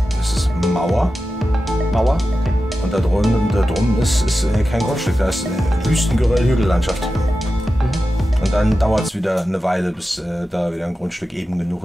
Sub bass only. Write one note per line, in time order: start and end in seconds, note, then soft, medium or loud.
0.00 0.55 A1 loud
1.41 1.58 A1 loud
1.67 2.64 A1 loud
2.72 2.88 A1 medium
2.98 3.42 A1 medium
3.50 3.66 A1 loud
3.76 4.73 A1 loud
5.59 5.75 A1 loud
5.85 6.65 A1 loud
6.63 7.33 E1 medium
7.41 7.58 A1 medium
7.67 7.84 A1 loud
7.93 8.90 A1 loud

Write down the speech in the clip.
Es ist Mauer. Mauer? Okay. Und da drum, da drum ist, ist äh, kein Grundstück. Da ist äh, Wüstengeröll, Hügellandschaft. Und dann dauert es wieder eine Weile, bis äh, da wieder ein Grundstück eben genug